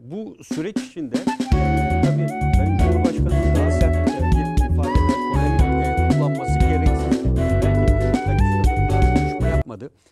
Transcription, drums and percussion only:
0.51 snare soft
0.76 snare medium
1.14 snare medium
1.27 snare medium
1.40 snare medium
1.52 kick loud
1.52 crash medium
1.65 closed hi-hat soft
1.77 closed hi-hat medium
1.90 closed hi-hat soft
2.03 snare loud
2.28 closed hi-hat medium
2.41 closed hi-hat soft
2.53 kick medium
2.53 closed hi-hat medium
2.66 closed hi-hat soft
2.79 kick medium
2.79 snare soft
2.79 closed hi-hat medium
2.92 closed hi-hat medium
3.05 snare loud
3.17 closed hi-hat soft
3.29 open hi-hat medium
3.43 snare soft
3.43 closed hi-hat medium
3.55 closed hi-hat medium
3.81 kick medium
3.81 closed hi-hat medium
3.93 closed hi-hat soft
4.07 snare loud
4.19 closed hi-hat soft
4.32 kick medium
4.32 closed hi-hat medium
4.45 closed hi-hat soft
4.57 kick medium
4.57 closed hi-hat medium
4.83 snare soft
4.83 closed hi-hat medium
4.95 kick loud
4.95 snare soft
4.95 closed hi-hat soft
5.09 snare loud
5.21 closed hi-hat soft
5.33 open hi-hat medium
5.46 closed hi-hat medium
5.59 kick loud
5.59 closed hi-hat medium
5.84 closed hi-hat medium
5.97 closed hi-hat soft
6.10 snare loud
6.23 closed hi-hat soft
6.35 closed hi-hat medium
6.48 closed hi-hat soft
6.60 kick medium
6.60 closed hi-hat medium
6.73 closed hi-hat soft
6.86 kick medium
6.86 closed hi-hat medium
6.99 snare soft
6.99 closed hi-hat soft
7.12 snare loud
7.36 open hi-hat medium
7.49 closed hi-hat medium
7.62 closed hi-hat medium
7.75 closed hi-hat soft
7.88 kick medium
7.88 closed hi-hat medium
8.01 snare soft
8.01 closed hi-hat soft
8.14 snare loud
8.26 closed hi-hat soft
8.39 kick medium
8.39 closed hi-hat medium
8.52 closed hi-hat soft
8.64 kick medium
8.64 closed hi-hat medium
8.76 closed hi-hat soft
8.90 snare soft
8.90 closed hi-hat medium
9.02 kick medium
9.02 snare soft
9.02 closed hi-hat soft
9.16 snare loud
9.41 open hi-hat medium
9.54 closed hi-hat medium

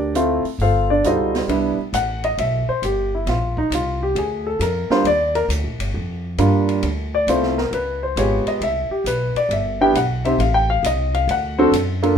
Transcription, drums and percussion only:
0.15 closed hi-hat medium
0.45 open hi-hat soft
0.60 open hi-hat soft
1.04 closed hi-hat soft
1.35 snare soft
1.35 open hi-hat soft
1.49 ride soft
1.94 hi-hat pedal medium
1.94 ride medium
2.24 ride soft
2.38 ride medium
2.83 hi-hat pedal medium
2.83 ride medium
3.27 snare soft
3.27 ride medium
3.57 kick soft
3.72 hi-hat pedal medium
3.72 ride medium
4.16 ride medium
4.61 hi-hat pedal medium
4.61 ride medium
4.90 snare medium
5.05 ride medium
5.35 ride soft
5.50 hi-hat pedal medium
5.50 ride medium
5.80 ride medium
6.38 hi-hat pedal soft
6.38 ride medium
6.69 ride soft
6.83 ride medium
7.28 hi-hat pedal medium
7.28 ride medium
7.43 snare soft
7.58 snare soft
7.73 ride medium
8.17 hi-hat pedal soft
8.17 ride medium
8.47 ride soft
8.61 ride medium
9.06 hi-hat pedal medium
9.06 ride medium
9.36 ride soft
9.51 ride medium
9.95 hi-hat pedal soft
9.95 ride medium
10.25 ride soft
10.40 ride medium
10.84 hi-hat pedal medium
10.84 ride medium
11.14 ride soft
11.29 ride medium
11.73 hi-hat pedal soft
11.73 ride medium
12.03 ride soft

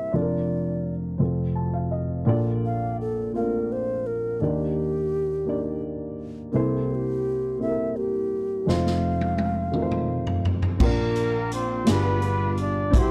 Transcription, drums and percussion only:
8.69 snare soft
8.86 snare soft
9.21 high tom soft
9.38 high tom medium
9.73 mid tom medium
9.91 mid tom medium
10.27 floor tom medium
10.45 floor tom medium
10.62 floor tom medium
10.80 kick loud
10.80 crash medium
11.16 closed hi-hat soft
11.52 closed hi-hat soft
11.87 snare loud
11.87 closed hi-hat medium
12.22 closed hi-hat soft
12.57 closed hi-hat soft
12.93 kick loud
12.93 closed hi-hat medium

